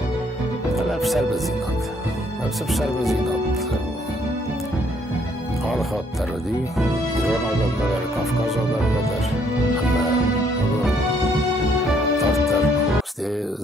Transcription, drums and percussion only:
0.01 taiko medium
0.64 taiko medium
1.03 taiko medium
1.42 taiko medium
1.67 taiko medium
2.06 taiko medium
2.69 taiko medium
3.07 taiko medium
3.45 taiko medium
3.71 taiko medium
4.09 taiko medium
4.72 taiko medium
5.11 taiko medium
5.49 taiko medium
5.74 taiko medium
6.13 taiko medium
6.76 taiko loud
6.89 taiko mid soft
7.02 taiko mid soft
7.15 taiko medium
7.28 taiko mid medium
7.53 taiko medium
7.78 taiko medium
8.17 taiko medium
8.68 taiko mid soft
8.80 taiko loud
8.93 taiko mid soft
9.06 taiko mid medium
9.19 taiko medium
9.32 taiko mid medium
9.57 taiko medium
9.83 taiko medium
10.20 taiko medium
10.71 taiko mid medium
10.84 taiko loud
10.97 taiko mid soft
11.09 taiko mid medium
11.22 taiko medium
11.35 taiko mid medium
11.60 taiko medium
11.85 taiko medium
12.24 taiko medium
12.75 taiko mid medium
12.88 taiko loud

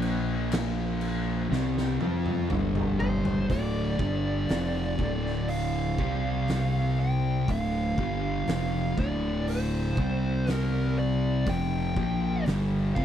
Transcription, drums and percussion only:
0.02 crash medium
0.52 snare loud
0.52 crash medium
1.01 crash medium
1.52 snare medium
1.78 snare medium
2.01 high tom medium
2.26 high tom medium
2.50 mid tom medium
2.75 mid tom medium
3.00 floor tom loud
3.25 floor tom medium
3.50 kick medium
3.50 open hi-hat soft
3.99 kick loud
4.49 snare loud
4.49 open hi-hat medium
4.99 kick loud
5.26 snare soft
5.48 open hi-hat medium
5.98 kick loud
6.48 snare loud
6.48 open hi-hat medium
7.48 kick loud
7.48 open hi-hat medium
7.98 kick loud
8.47 snare loud
8.47 open hi-hat medium
8.98 kick loud
9.48 open hi-hat medium
9.97 kick loud
10.47 snare loud
10.47 open hi-hat medium
11.46 kick loud
11.46 open hi-hat medium
11.97 kick loud
12.46 snare loud
12.46 open hi-hat medium
12.96 kick medium

